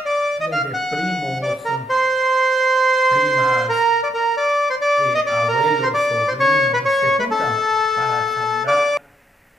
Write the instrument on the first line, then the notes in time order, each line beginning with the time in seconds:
bandoneon
0.06 D5
0.40 D#5
0.52 F5
0.74 F#5
1.42 D5
1.65 A#4
1.89 C5
3.69 A#4
4.03 D5
4.14 A#4
4.37 D5
4.70 C5
4.81 D5
5.15 D#5
5.26 D5
5.48 A#4
5.83 C5
5.94 D5
6.28 C5
6.40 C#5
6.74 B4
6.85 C#5
7.19 B4
7.31 A4
8.67 D5